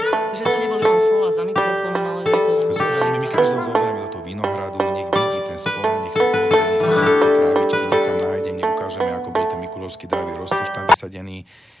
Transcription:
0, 0, Header, 1, 3, 480
1, 0, Start_track
1, 0, Tempo, 730816
1, 1516, Time_signature, 4, 2, 24, 8
1, 1516, Tempo, 700117
1, 5356, Tempo, 734394
1, 6316, Tempo, 763359
1, 7300, End_track
2, 0, Start_track
2, 0, Title_t, "Koto"
2, 0, Program_c, 0, 107
2, 0, Note_on_c, 0, 71, 59
2, 0, Note_on_c, 0, 74, 63
2, 296, Note_on_c, 0, 69, 57
2, 536, Note_off_c, 0, 69, 0
2, 539, Note_on_c, 0, 69, 60
2, 625, Note_off_c, 0, 74, 0
2, 1022, Note_on_c, 0, 67, 57
2, 1106, Note_off_c, 0, 71, 0
2, 1480, Note_off_c, 0, 69, 0
2, 1482, Note_on_c, 0, 69, 61
2, 1822, Note_off_c, 0, 69, 0
2, 1825, Note_on_c, 0, 69, 40
2, 1849, Note_off_c, 0, 67, 0
2, 1852, Note_on_c, 0, 67, 56
2, 2221, Note_on_c, 0, 64, 51
2, 3129, Note_off_c, 0, 69, 0
2, 3250, Note_off_c, 0, 67, 0
2, 3467, Note_on_c, 0, 74, 75
2, 3773, Note_off_c, 0, 64, 0
2, 3813, Note_on_c, 0, 71, 69
2, 4153, Note_on_c, 0, 69, 65
2, 4274, Note_off_c, 0, 71, 0
2, 4276, Note_on_c, 0, 71, 58
2, 4392, Note_off_c, 0, 69, 0
2, 4395, Note_on_c, 0, 69, 69
2, 4564, Note_off_c, 0, 74, 0
2, 4596, Note_on_c, 0, 52, 28
2, 4616, Note_on_c, 0, 55, 32
2, 4647, Note_on_c, 0, 57, 35
2, 4670, Note_on_c, 0, 59, 41
2, 4705, Note_on_c, 0, 62, 41
2, 4716, Note_on_c, 0, 64, 46
2, 4746, Note_off_c, 0, 52, 0
2, 4747, Note_on_c, 0, 67, 49
2, 4772, Note_off_c, 0, 69, 0
2, 4775, Note_on_c, 0, 69, 64
2, 4816, Note_off_c, 0, 55, 0
2, 5230, Note_off_c, 0, 71, 0
2, 5232, Note_on_c, 0, 71, 59
2, 5359, Note_off_c, 0, 69, 0
2, 5362, Note_on_c, 0, 69, 59
2, 6109, Note_off_c, 0, 67, 0
2, 6225, Note_off_c, 0, 64, 0
2, 6320, Note_off_c, 0, 62, 0
2, 6396, Note_off_c, 0, 71, 0
2, 6455, Note_off_c, 0, 59, 0
2, 6556, Note_off_c, 0, 57, 0
2, 6771, Note_off_c, 0, 69, 0
2, 7030, Note_on_c, 0, 67, 45
2, 7267, Note_on_c, 0, 69, 65
2, 7300, Note_off_c, 0, 67, 0
2, 7300, Note_off_c, 0, 69, 0
2, 7300, End_track
3, 0, Start_track
3, 0, Title_t, "Shamisen"
3, 0, Program_c, 1, 106
3, 0, Note_on_c, 1, 55, 57
3, 77, Note_off_c, 1, 55, 0
3, 84, Note_on_c, 1, 57, 49
3, 300, Note_off_c, 1, 57, 0
3, 303, Note_on_c, 1, 59, 46
3, 554, Note_off_c, 1, 59, 0
3, 559, Note_on_c, 1, 57, 53
3, 1033, Note_off_c, 1, 57, 0
3, 1036, Note_on_c, 1, 55, 53
3, 1274, Note_off_c, 1, 55, 0
3, 1282, Note_on_c, 1, 55, 51
3, 1517, Note_off_c, 1, 55, 0
3, 1534, Note_on_c, 1, 55, 59
3, 1997, Note_off_c, 1, 55, 0
3, 2000, Note_on_c, 1, 57, 53
3, 2240, Note_off_c, 1, 57, 0
3, 2251, Note_on_c, 1, 59, 49
3, 2490, Note_off_c, 1, 59, 0
3, 2505, Note_on_c, 1, 57, 62
3, 2973, Note_off_c, 1, 57, 0
3, 2976, Note_on_c, 1, 55, 57
3, 3213, Note_off_c, 1, 55, 0
3, 3223, Note_on_c, 1, 55, 58
3, 3441, Note_off_c, 1, 55, 0
3, 3449, Note_on_c, 1, 55, 68
3, 3922, Note_off_c, 1, 55, 0
3, 3936, Note_on_c, 1, 57, 55
3, 4164, Note_off_c, 1, 57, 0
3, 4184, Note_on_c, 1, 59, 54
3, 4411, Note_off_c, 1, 59, 0
3, 4414, Note_on_c, 1, 57, 63
3, 4877, Note_off_c, 1, 57, 0
3, 4880, Note_on_c, 1, 55, 63
3, 5107, Note_off_c, 1, 55, 0
3, 5115, Note_on_c, 1, 55, 57
3, 5354, Note_off_c, 1, 55, 0
3, 5364, Note_on_c, 1, 55, 67
3, 5825, Note_off_c, 1, 55, 0
3, 5827, Note_on_c, 1, 57, 56
3, 6067, Note_off_c, 1, 57, 0
3, 6070, Note_on_c, 1, 59, 47
3, 6296, Note_off_c, 1, 59, 0
3, 6299, Note_on_c, 1, 57, 51
3, 6785, Note_off_c, 1, 57, 0
3, 6787, Note_on_c, 1, 55, 51
3, 7023, Note_off_c, 1, 55, 0
3, 7030, Note_on_c, 1, 55, 46
3, 7264, Note_off_c, 1, 55, 0
3, 7267, Note_on_c, 1, 57, 58
3, 7300, Note_off_c, 1, 57, 0
3, 7300, End_track
0, 0, End_of_file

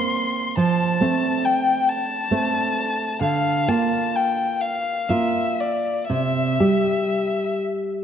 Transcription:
0, 0, Header, 1, 3, 480
1, 0, Start_track
1, 0, Key_signature, -1, "major"
1, 0, Tempo, 873362
1, 329, Time_signature, 6, 3, 24, 8
1, 1775, Tempo, 936037
1, 2735, Tempo, 988468
1, 4161, End_track
2, 0, Start_track
2, 0, Title_t, "Violin"
2, 0, Program_c, 0, 40
2, 0, Note_on_c, 0, 84, 71
2, 321, Note_off_c, 0, 84, 0
2, 324, Note_on_c, 0, 81, 69
2, 797, Note_on_c, 0, 79, 59
2, 805, Note_off_c, 0, 81, 0
2, 1040, Note_on_c, 0, 81, 65
2, 1048, Note_off_c, 0, 79, 0
2, 1768, Note_off_c, 0, 81, 0
2, 1772, Note_on_c, 0, 77, 60
2, 2009, Note_on_c, 0, 81, 55
2, 2017, Note_off_c, 0, 77, 0
2, 2251, Note_on_c, 0, 79, 49
2, 2259, Note_off_c, 0, 81, 0
2, 2483, Note_on_c, 0, 77, 53
2, 2491, Note_off_c, 0, 79, 0
2, 2729, Note_on_c, 0, 76, 51
2, 2736, Note_off_c, 0, 77, 0
2, 2979, Note_on_c, 0, 74, 49
2, 2987, Note_off_c, 0, 76, 0
2, 3220, Note_off_c, 0, 74, 0
2, 3224, Note_on_c, 0, 76, 51
2, 3924, Note_off_c, 0, 76, 0
2, 4161, End_track
3, 0, Start_track
3, 0, Title_t, "Nylon-string guitar"
3, 0, Program_c, 1, 24
3, 0, Note_on_c, 1, 58, 36
3, 0, Note_on_c, 1, 60, 43
3, 302, Note_off_c, 1, 58, 0
3, 303, Note_off_c, 1, 60, 0
3, 313, Note_on_c, 1, 53, 48
3, 550, Note_off_c, 1, 53, 0
3, 553, Note_on_c, 1, 57, 36
3, 556, Note_on_c, 1, 60, 38
3, 1257, Note_off_c, 1, 57, 0
3, 1258, Note_off_c, 1, 60, 0
3, 1270, Note_on_c, 1, 57, 35
3, 1271, Note_on_c, 1, 60, 37
3, 1747, Note_off_c, 1, 57, 0
3, 1747, Note_off_c, 1, 60, 0
3, 1762, Note_on_c, 1, 50, 46
3, 2000, Note_off_c, 1, 50, 0
3, 2006, Note_on_c, 1, 58, 33
3, 2008, Note_on_c, 1, 65, 37
3, 2711, Note_off_c, 1, 58, 0
3, 2711, Note_off_c, 1, 65, 0
3, 2729, Note_on_c, 1, 58, 31
3, 2735, Note_on_c, 1, 65, 35
3, 3195, Note_off_c, 1, 58, 0
3, 3198, Note_off_c, 1, 65, 0
3, 3218, Note_on_c, 1, 48, 40
3, 3451, Note_off_c, 1, 48, 0
3, 3462, Note_on_c, 1, 55, 30
3, 3463, Note_on_c, 1, 67, 31
3, 4158, Note_off_c, 1, 55, 0
3, 4158, Note_off_c, 1, 67, 0
3, 4161, End_track
0, 0, End_of_file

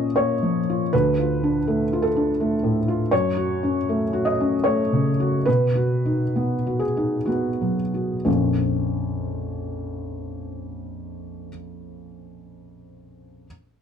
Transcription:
0, 0, Header, 1, 2, 480
1, 0, Start_track
1, 0, Tempo, 759494
1, 585, Time_signature, 3, 2, 24, 8
1, 1059, Tempo, 722892
1, 2019, Tempo, 765306
1, 2979, Tempo, 819672
1, 3459, Tempo, 874636
1, 3939, Tempo, 930233
1, 4419, Tempo, 1003344
1, 6339, Tempo, 978793
1, 7577, End_track
2, 0, Start_track
2, 0, Title_t, "Felt piano"
2, 0, Program_c, 0, 0
2, 0, Control_c, 0, 64, 127
2, 0, Note_on_c, 0, 46, 42
2, 0, Note_on_c, 0, 58, 37
2, 0, Note_on_c, 0, 61, 32
2, 0, Note_on_c, 0, 65, 33
2, 0, Note_on_c, 0, 73, 59
2, 0, Note_on_c, 0, 75, 56
2, 96, Note_off_c, 0, 75, 0
2, 99, Note_off_c, 0, 73, 0
2, 99, Note_on_c, 0, 73, 64
2, 111, Note_off_c, 0, 58, 0
2, 111, Note_on_c, 0, 58, 39
2, 202, Note_off_c, 0, 61, 0
2, 270, Note_on_c, 0, 53, 32
2, 366, Note_off_c, 0, 58, 0
2, 439, Note_off_c, 0, 65, 0
2, 439, Note_on_c, 0, 65, 35
2, 524, Note_off_c, 0, 53, 0
2, 555, Note_off_c, 0, 46, 0
2, 584, Note_off_c, 0, 73, 0
2, 587, Note_on_c, 0, 71, 62
2, 592, Note_off_c, 0, 65, 0
2, 595, Note_on_c, 0, 38, 44
2, 596, Control_c, 0, 64, 0
2, 708, Control_c, 0, 64, 127
2, 754, Note_on_c, 0, 65, 36
2, 906, Note_on_c, 0, 62, 37
2, 1001, Note_off_c, 0, 65, 0
2, 1058, Note_on_c, 0, 57, 39
2, 1158, Note_off_c, 0, 62, 0
2, 1227, Note_on_c, 0, 65, 39
2, 1290, Note_on_c, 0, 69, 56
2, 1301, Note_off_c, 0, 71, 0
2, 1316, Note_off_c, 0, 57, 0
2, 1383, Note_on_c, 0, 62, 37
2, 1477, Note_off_c, 0, 65, 0
2, 1541, Note_on_c, 0, 57, 40
2, 1634, Note_off_c, 0, 62, 0
2, 1696, Note_on_c, 0, 45, 37
2, 1794, Note_off_c, 0, 57, 0
2, 1859, Note_on_c, 0, 65, 39
2, 1954, Note_off_c, 0, 45, 0
2, 1997, Note_off_c, 0, 38, 0
2, 2014, Note_off_c, 0, 69, 0
2, 2014, Note_on_c, 0, 73, 66
2, 2020, Note_off_c, 0, 65, 0
2, 2021, Note_on_c, 0, 42, 48
2, 2029, Control_c, 0, 64, 0
2, 2118, Control_c, 0, 64, 127
2, 2174, Note_on_c, 0, 66, 41
2, 2338, Note_on_c, 0, 61, 38
2, 2429, Note_off_c, 0, 66, 0
2, 2501, Note_on_c, 0, 57, 41
2, 2592, Note_off_c, 0, 61, 0
2, 2652, Note_on_c, 0, 66, 39
2, 2727, Note_on_c, 0, 75, 59
2, 2732, Note_off_c, 0, 73, 0
2, 2754, Note_off_c, 0, 57, 0
2, 2821, Note_on_c, 0, 61, 37
2, 2911, Note_off_c, 0, 66, 0
2, 2969, Note_on_c, 0, 73, 67
2, 2974, Note_off_c, 0, 75, 0
2, 2980, Note_on_c, 0, 57, 42
2, 3074, Note_off_c, 0, 61, 0
2, 3139, Note_on_c, 0, 49, 37
2, 3230, Note_off_c, 0, 57, 0
2, 3299, Note_on_c, 0, 66, 36
2, 3395, Note_off_c, 0, 49, 0
2, 3436, Note_off_c, 0, 42, 0
2, 3449, Note_on_c, 0, 71, 59
2, 3454, Note_off_c, 0, 73, 0
2, 3460, Note_off_c, 0, 66, 0
2, 3461, Note_on_c, 0, 47, 42
2, 3470, Control_c, 0, 64, 0
2, 3557, Control_c, 0, 64, 127
2, 3614, Note_on_c, 0, 66, 38
2, 3779, Note_on_c, 0, 63, 35
2, 3873, Note_off_c, 0, 66, 0
2, 3945, Note_on_c, 0, 59, 33
2, 4034, Note_off_c, 0, 63, 0
2, 4104, Note_on_c, 0, 66, 32
2, 4170, Note_on_c, 0, 68, 45
2, 4171, Note_off_c, 0, 71, 0
2, 4194, Note_off_c, 0, 59, 0
2, 4260, Note_on_c, 0, 63, 28
2, 4357, Note_off_c, 0, 66, 0
2, 4409, Note_on_c, 0, 66, 39
2, 4416, Note_off_c, 0, 68, 0
2, 4418, Note_on_c, 0, 59, 30
2, 4513, Note_off_c, 0, 63, 0
2, 4580, Note_on_c, 0, 54, 25
2, 4649, Note_off_c, 0, 66, 0
2, 4670, Note_off_c, 0, 59, 0
2, 4736, Note_on_c, 0, 66, 26
2, 4833, Note_off_c, 0, 54, 0
2, 4874, Note_off_c, 0, 47, 0
2, 4883, Note_on_c, 0, 61, 33
2, 4884, Note_on_c, 0, 34, 33
2, 4887, Note_on_c, 0, 41, 29
2, 4888, Note_on_c, 0, 53, 29
2, 4889, Note_on_c, 0, 58, 29
2, 4893, Note_off_c, 0, 66, 0
2, 4904, Control_c, 0, 64, 0
2, 5011, Control_c, 0, 64, 127
2, 6435, Note_off_c, 0, 61, 0
2, 6436, Note_off_c, 0, 34, 0
2, 6439, Note_off_c, 0, 41, 0
2, 6440, Note_off_c, 0, 53, 0
2, 6442, Note_off_c, 0, 58, 0
2, 7407, Control_c, 0, 64, 0
2, 7577, End_track
0, 0, End_of_file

